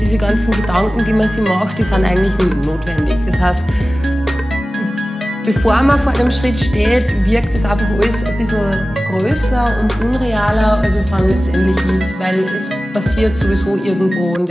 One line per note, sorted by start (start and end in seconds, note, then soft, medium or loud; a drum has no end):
0.00 0.51 G#2 loud
0.00 0.74 D#3 medium
0.00 3.30 G#3 medium
0.00 3.30 D#4 medium
0.00 3.30 G#4 medium
0.05 1.42 G#1 loud
0.05 1.23 G#3 medium
0.05 closed hi-hat medium
0.28 1.46 A#3 loud
0.28 0.48 G#6 medium
0.28 closed hi-hat medium
0.52 1.45 G#2 medium
0.52 0.72 A#6 medium
0.52 snare loud
0.52 clap loud
0.52 closed hi-hat medium
0.64 cross-stick loud
0.76 0.98 D#3 medium
0.76 1.42 D#5 medium
0.76 0.95 B6 medium
0.76 closed hi-hat medium
0.99 1.68 D#3 loud
0.99 1.19 G#6 medium
0.99 closed hi-hat medium
1.23 2.15 A#2 medium
1.23 1.42 G#6 medium
1.23 closed hi-hat medium
1.46 2.38 G#2 medium
1.46 1.90 C#5 loud
1.46 1.79 B6 loud
1.46 closed hi-hat medium
1.69 2.62 D#3 medium
1.69 closed hi-hat medium
1.81 2.94 G#1 loud
1.81 2.14 G6 medium
1.81 kick medium
1.93 3.10 G#3 medium
1.93 3.06 B4 medium
1.93 closed hi-hat medium
2.16 3.34 A#2 medium
2.16 2.83 G#6 medium
2.16 closed hi-hat medium
2.39 3.33 G#2 medium
2.39 snare loud
2.39 clap loud
2.39 closed hi-hat medium
2.52 cross-stick loud
2.63 2.85 D#3 medium
2.63 closed hi-hat medium
2.86 3.33 D#3 medium
2.86 3.31 G#6 medium
2.86 closed hi-hat medium
2.98 3.32 G#1 loud
2.98 kick medium
3.10 3.34 A#3 medium
3.10 3.32 D#5 medium
3.10 closed hi-hat medium
3.33 3.59 C#2 loud
3.33 4.26 C#3 medium
3.33 7.05 E3 medium
3.33 7.05 C#4 medium
3.33 7.05 B4 medium
3.33 3.78 A#6 loud
3.33 kick loud
3.33 closed hi-hat medium
3.57 3.68 E2 loud
3.57 4.49 G#3 medium
3.57 closed hi-hat medium
3.69 3.80 C#2 loud
3.69 kick medium
3.80 4.59 C#2 loud
3.80 4.97 B3 medium
3.80 closed hi-hat medium
4.04 4.96 C#4 medium
4.04 4.24 G#6 medium
4.04 closed hi-hat medium
4.27 5.20 C#3 medium
4.27 4.47 A#6 medium
4.27 snare loud
4.27 clap loud
4.27 closed hi-hat medium
4.39 cross-stick loud
4.50 4.73 G#3 medium
4.50 5.17 E5 medium
4.50 4.70 B6 medium
4.50 closed hi-hat medium
4.74 5.43 G#3 medium
4.74 4.94 G#6 medium
4.74 closed hi-hat medium
4.97 5.90 C#4 medium
4.97 5.17 G#6 medium
4.97 closed hi-hat medium
5.21 6.14 C#3 medium
5.21 5.65 D#5 medium
5.21 5.54 B6 loud
5.21 closed hi-hat medium
5.44 6.37 G#3 medium
5.44 closed hi-hat medium
5.56 5.90 C#2 loud
5.56 5.89 G6 medium
5.56 kick medium
5.68 6.85 B3 medium
5.68 6.81 C#5 medium
5.68 closed hi-hat medium
5.91 6.59 C#2 loud
5.91 6.84 C#4 medium
5.91 6.58 G#6 medium
5.91 kick medium
5.91 closed hi-hat medium
6.15 7.09 C#3 medium
6.15 snare loud
6.15 clap loud
6.15 closed hi-hat medium
6.27 cross-stick loud
6.38 6.60 G#3 medium
6.38 closed hi-hat medium
6.46 closed hi-hat medium
6.54 closed hi-hat medium
6.62 6.73 C#2 loud
6.62 7.09 G#3 loud
6.62 6.81 A#6 medium
6.62 kick loud
6.62 closed hi-hat medium
6.73 7.07 C#2 loud
6.73 kick medium
6.85 7.08 C#4 medium
6.85 7.07 B4 medium
6.85 7.05 G#6 medium
6.85 closed hi-hat soft
6.93 closed hi-hat medium
7.01 closed hi-hat medium
7.08 7.42 G#1 loud
7.08 8.01 G#2 loud
7.08 10.80 G#3 medium
7.08 10.80 D#4 medium
7.08 8.94 A#4 medium
7.08 7.52 A#6 loud
7.08 kick loud
7.08 closed hi-hat medium
7.32 8.24 D#3 medium
7.32 closed hi-hat medium
7.44 7.55 G#1 loud
7.44 kick medium
7.55 8.92 G#1 loud
7.55 8.73 G#3 medium
7.55 closed hi-hat medium
7.78 8.96 A#3 loud
7.78 7.98 G#6 medium
7.78 closed hi-hat medium
8.02 8.95 G#2 medium
8.02 8.22 A#6 medium
8.02 snare loud
8.02 clap loud
8.02 closed hi-hat medium
8.14 cross-stick loud
8.26 8.48 D#3 medium
8.26 8.92 D#5 medium
8.26 8.45 B6 medium
8.26 closed hi-hat medium
8.49 9.18 D#3 loud
8.49 8.69 G#6 medium
8.49 closed hi-hat medium
8.73 9.65 A#2 medium
8.73 8.92 G#6 medium
8.73 closed hi-hat medium
8.96 9.88 G#2 medium
8.96 10.82 G#4 medium
8.96 9.40 C#5 loud
8.96 9.29 B6 loud
8.96 closed hi-hat medium
9.19 10.12 D#3 medium
9.19 closed hi-hat medium
9.31 10.44 G#1 loud
9.31 9.64 G6 medium
9.31 kick medium
9.43 10.60 G#3 medium
9.43 10.56 B4 medium
9.43 closed hi-hat medium
9.66 10.84 A#2 medium
9.66 10.33 G#6 medium
9.66 closed hi-hat medium
9.89 10.83 G#2 medium
9.89 snare loud
9.89 clap loud
9.89 closed hi-hat medium
10.02 cross-stick loud
10.13 10.35 D#3 medium
10.13 closed hi-hat medium
10.37 10.84 D#3 medium
10.37 10.81 G#6 medium
10.37 closed hi-hat medium
10.48 10.82 G#1 loud
10.48 kick medium
10.60 10.84 A#3 medium
10.60 10.82 D#5 medium
10.60 closed hi-hat medium
10.83 11.08 C#2 loud
10.83 11.77 C#3 loud
10.83 14.36 E3 medium
10.83 14.36 C#4 medium
10.83 14.36 B4 medium
10.83 11.28 A#6 loud
10.83 kick loud
10.83 closed hi-hat medium
11.07 11.18 E2 loud
11.07 11.99 G#3 medium
11.07 closed hi-hat medium
11.19 11.30 C#2 loud
11.19 kick medium
11.30 12.09 C#2 loud
11.30 12.47 B3 medium
11.30 closed hi-hat medium
11.54 12.46 C#4 medium
11.54 11.74 G#6 medium
11.54 closed hi-hat medium
11.77 12.70 C#3 medium
11.77 11.97 A#6 medium
11.77 snare loud
11.77 clap loud
11.77 closed hi-hat medium
11.89 cross-stick loud
12.01 12.23 G#3 medium
12.01 12.67 E5 medium
12.01 12.20 B6 medium
12.01 closed hi-hat medium
12.24 12.93 G#3 loud
12.24 12.44 G#6 medium
12.24 closed hi-hat medium
12.47 13.40 C#4 medium
12.47 12.67 G#6 loud
12.47 closed hi-hat medium
12.71 13.64 C#3 medium
12.71 13.15 D#5 medium
12.71 13.04 B6 loud
12.71 closed hi-hat medium
12.94 13.87 G#3 medium
12.94 closed hi-hat medium
13.06 13.40 C#2 loud
13.06 13.39 G6 medium
13.06 kick medium
13.18 14.35 B3 medium
13.18 14.31 C#5 medium
13.18 closed hi-hat medium
13.41 13.64 C#2 loud
13.41 14.34 C#4 medium
13.41 14.08 G#6 medium
13.41 kick medium
13.41 closed hi-hat medium
13.65 14.36 C#3 medium
13.88 14.10 G#3 medium
14.12 14.36 G#3 medium
14.12 14.31 A#6 medium